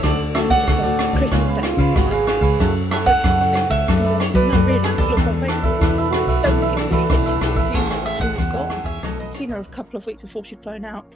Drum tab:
CC |----------------|----------------|----------------|x---------------|
RD |x-xxx-xxx-xxx-xx|x-xxx-xxx-xxx-xx|x-xxx-xxx-xxx-xx|--xxx-xxx-xxx-xx|
SD |r-r-r-r-r-r-r-r-|r-r-r-r-r-r-r-r-|r-r-r-r-r-r-r-r-|-r--r-r-r-r--r-r|
BD |o--oo--oo--oo--o|o--oo--oo--oo--o|o--oo--oo--oo--o|o--oo--oo--oo--o|